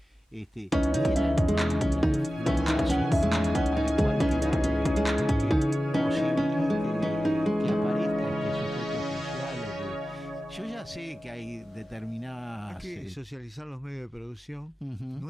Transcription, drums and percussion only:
0.72 kick loud
0.72 closed hi-hat medium
0.83 closed hi-hat medium
0.94 closed hi-hat medium
1.05 kick medium
1.05 closed hi-hat medium
1.16 closed hi-hat medium
1.38 kick medium
1.38 closed hi-hat medium
1.49 closed hi-hat medium
1.59 clap loud
1.59 closed hi-hat medium
1.70 closed hi-hat medium
1.81 kick loud
1.81 closed hi-hat medium
1.92 closed hi-hat medium
2.03 kick loud
2.14 closed hi-hat medium
2.25 closed hi-hat medium
2.46 kick loud
2.46 closed hi-hat medium
2.57 closed hi-hat medium
2.68 clap loud
2.68 closed hi-hat medium
2.79 kick medium
2.79 closed hi-hat medium
2.90 closed hi-hat medium
3.12 kick medium
3.12 open hi-hat medium
3.22 closed hi-hat medium
3.33 clap loud
3.33 closed hi-hat medium
3.44 closed hi-hat medium
3.55 kick loud
3.55 closed hi-hat medium
3.66 closed hi-hat medium
3.88 closed hi-hat medium
3.98 kick loud
3.98 closed hi-hat medium
4.20 kick loud
4.20 closed hi-hat medium
4.31 closed hi-hat medium
4.42 closed hi-hat medium
4.53 kick loud
4.53 closed hi-hat medium
4.64 closed hi-hat medium
4.85 kick medium
4.85 closed hi-hat medium
4.96 closed hi-hat medium
5.07 clap loud
5.07 closed hi-hat medium
5.18 closed hi-hat medium
5.29 kick loud
5.29 closed hi-hat medium
5.40 closed hi-hat medium
5.51 kick loud
5.61 closed hi-hat medium
5.72 closed hi-hat medium

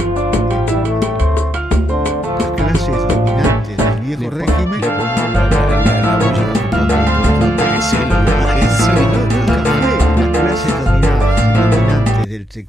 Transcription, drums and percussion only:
0.16 high conga soft
0.16 maracas soft
0.33 high bongo medium
0.33 low bongo medium
0.33 high conga medium
0.33 high timbale medium
0.33 low timbale medium
0.33 maracas medium
0.50 high timbale medium
0.50 maracas soft
0.67 high bongo medium
0.67 high conga soft
0.67 maracas medium
0.85 high bongo soft
0.85 high conga soft
0.85 high timbale medium
0.85 maracas soft
1.02 high bongo medium
1.02 high conga medium
1.02 high timbale medium
1.02 low timbale medium
1.02 maracas medium
1.19 high bongo soft
1.19 high conga soft
1.19 high timbale medium
1.19 maracas soft
1.36 high bongo medium
1.36 high conga soft
1.36 maracas medium
1.54 high conga soft
1.54 high timbale medium
1.54 maracas soft
1.71 high bongo medium
1.71 low bongo medium
1.71 high conga medium
1.71 high timbale medium
1.71 low timbale medium
1.71 maracas medium
1.88 high bongo soft
1.88 high conga soft
1.88 maracas soft
2.05 high bongo medium
2.05 high conga soft
2.05 high timbale medium
2.05 maracas medium
2.23 high conga soft
2.23 maracas soft
2.40 high bongo medium
2.40 high conga medium
2.40 high timbale medium
2.40 low timbale medium
2.40 maracas medium
2.57 high conga soft
2.57 high timbale medium
2.57 maracas soft
2.74 high bongo medium
2.74 high conga soft
2.74 low conga medium
2.74 high timbale medium
2.74 maracas medium
2.92 high conga soft
2.92 maracas soft
3.09 high bongo medium
3.09 low bongo medium
3.09 high conga medium
3.09 high timbale medium
3.09 low timbale medium
3.09 maracas medium
3.27 high timbale medium
3.27 maracas soft
3.43 low bongo loud
3.43 high conga medium
3.43 high timbale loud
3.43 maracas medium
3.78 low bongo medium
3.78 high conga medium
3.78 high timbale loud
3.78 maracas medium
4.48 low bongo loud
4.48 high conga loud
4.48 high timbale medium
4.48 maracas medium
4.82 cowbell loud
4.82 high conga soft
4.82 low agogo loud
4.82 maracas medium
5.00 high conga soft
5.00 maracas soft
5.17 cowbell medium
5.17 high conga medium
5.17 low agogo medium
5.17 maracas medium
5.34 high conga soft
5.34 maracas soft
5.51 cowbell loud
5.51 high conga soft
5.51 low conga medium
5.51 low agogo loud
5.51 maracas medium
5.68 high conga soft
5.68 maracas soft
5.86 cowbell medium
5.86 high conga medium
5.86 low timbale medium
5.86 low agogo loud
5.86 maracas medium
6.03 cowbell medium
6.03 high conga medium
6.03 maracas soft
6.20 cowbell loud
6.20 high conga soft
6.20 low agogo medium
6.20 maracas medium
6.37 cowbell medium
6.37 high conga soft
6.37 maracas soft
6.55 cowbell medium
6.55 high conga medium
6.55 low agogo loud
6.55 maracas medium
6.72 high conga loud
6.72 maracas soft
6.89 cowbell loud
6.89 high conga soft
6.89 low agogo medium
6.89 maracas medium
7.07 high conga soft
7.07 low agogo loud
7.07 maracas soft
7.24 cowbell medium
7.24 high conga soft
7.24 low timbale medium
7.24 low agogo medium
7.24 maracas medium
7.41 cowbell medium
7.41 high conga medium
7.41 maracas soft
7.58 cowbell loud
7.58 high conga soft
7.58 low agogo loud
7.58 maracas medium
7.75 high conga soft
7.75 maracas soft
7.93 cowbell medium
7.93 high conga medium
7.93 low agogo medium
7.93 maracas medium
8.10 high conga soft
8.10 maracas soft
8.27 cowbell loud
8.27 high conga soft
8.27 low conga medium
8.27 low agogo loud
8.27 maracas medium
8.45 high conga soft
8.45 maracas soft
8.61 cowbell medium
8.61 high conga medium
8.61 low timbale medium
8.61 low agogo loud
8.61 maracas medium
8.79 cowbell medium
8.79 high conga medium
8.79 maracas soft
8.96 cowbell loud
8.96 high conga soft
8.96 low agogo medium
8.96 maracas medium
9.13 cowbell medium
9.13 high conga soft
9.13 maracas soft
9.30 cowbell medium
9.30 high conga medium
9.30 low agogo loud
9.30 maracas medium
9.48 high conga loud
9.48 maracas soft
9.65 cowbell loud
9.65 high conga soft
9.65 low agogo medium
9.65 maracas medium
9.82 high conga soft
9.82 low agogo loud
9.82 maracas soft
10.00 cowbell medium
10.00 high conga soft
10.00 low timbale medium
10.00 low agogo medium
10.00 maracas medium
10.17 cowbell medium
10.17 high conga medium
10.17 maracas soft
10.34 cowbell loud
10.34 high conga soft
10.34 low agogo loud
10.34 maracas medium
10.51 high conga soft
10.51 maracas soft
10.68 cowbell medium
10.68 high conga medium
10.68 low agogo medium
10.68 maracas medium
10.86 high conga soft
10.86 maracas soft
11.03 cowbell loud
11.03 high conga soft
11.03 low conga medium
11.03 low agogo loud
11.03 maracas medium
11.20 high conga soft
11.20 maracas soft
11.37 cowbell medium
11.37 high conga medium
11.37 low agogo loud
11.37 maracas medium
11.55 cowbell medium
11.55 high conga medium
11.55 maracas soft
11.72 cowbell loud
11.72 low agogo medium
11.72 maracas medium
11.89 cowbell medium
11.89 high conga soft
11.89 maracas soft
12.06 cowbell medium
12.06 high conga medium
12.06 low agogo loud
12.06 maracas medium

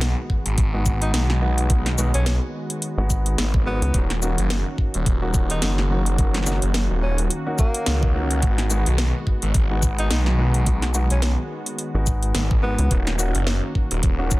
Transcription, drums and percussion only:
0.01 snare loud
0.01 closed hi-hat medium
0.30 kick medium
0.46 closed hi-hat medium
0.58 kick loud
0.58 closed hi-hat medium
0.86 kick loud
0.86 shaker medium
1.02 closed hi-hat medium
1.14 snare loud
1.14 closed hi-hat medium
1.30 snare medium
1.58 closed hi-hat medium
1.70 kick loud
1.70 closed hi-hat medium
1.86 snare medium
1.86 closed hi-hat soft
1.98 shaker medium
2.14 closed hi-hat medium
2.26 snare loud
2.26 closed hi-hat medium
2.70 closed hi-hat medium
2.82 closed hi-hat medium
3.10 kick loud
3.10 shaker medium
3.26 closed hi-hat medium
3.38 snare loud
3.38 closed hi-hat medium
3.54 kick loud
3.82 closed hi-hat medium
3.94 kick loud
3.94 closed hi-hat medium
4.10 snare medium
4.10 closed hi-hat soft
4.22 shaker medium
4.38 closed hi-hat medium
4.50 snare loud
4.50 closed hi-hat medium
4.78 kick medium
4.94 closed hi-hat soft
5.06 kick loud
5.06 closed hi-hat medium
5.34 kick loud
5.34 shaker medium
5.50 closed hi-hat medium
5.62 snare loud
5.62 closed hi-hat medium
5.78 snare medium
6.06 closed hi-hat medium
6.18 kick loud
6.18 closed hi-hat medium
6.34 snare medium
6.34 closed hi-hat soft
6.37 snare soft
6.43 snare soft
6.47 snare soft
6.47 shaker medium
6.52 snare soft
6.56 snare soft
6.62 closed hi-hat medium
6.74 snare loud
6.74 closed hi-hat medium
7.18 closed hi-hat medium
7.30 closed hi-hat medium
7.58 kick loud
7.58 shaker medium
7.74 closed hi-hat medium
7.86 snare loud
7.86 closed hi-hat medium
8.03 kick loud
8.31 closed hi-hat medium
8.42 kick loud
8.42 closed hi-hat medium
8.58 snare medium
8.58 closed hi-hat soft
8.70 shaker medium
8.86 closed hi-hat medium
8.98 snare loud
8.98 closed hi-hat medium
9.27 kick medium
9.42 closed hi-hat soft
9.54 kick loud
9.54 closed hi-hat medium
9.83 kick loud
9.83 shaker medium
9.98 closed hi-hat soft
10.11 snare loud
10.11 closed hi-hat medium
10.26 snare medium
10.54 closed hi-hat soft
10.66 kick loud
10.66 closed hi-hat medium
10.82 snare medium
10.82 closed hi-hat soft
10.94 shaker medium
11.10 closed hi-hat medium
11.22 snare loud
11.22 closed hi-hat medium
11.66 closed hi-hat medium
11.79 closed hi-hat medium
12.06 kick loud
12.06 shaker medium
12.23 closed hi-hat soft
12.35 snare loud
12.35 closed hi-hat medium
12.51 kick loud
12.79 closed hi-hat soft
12.91 kick loud
12.91 closed hi-hat medium
13.07 snare medium
13.07 closed hi-hat soft
13.19 shaker medium
13.35 closed hi-hat medium
13.47 snare loud
13.75 kick medium
13.91 closed hi-hat medium
14.03 kick loud
14.03 closed hi-hat medium
14.31 kick loud
14.31 shaker medium

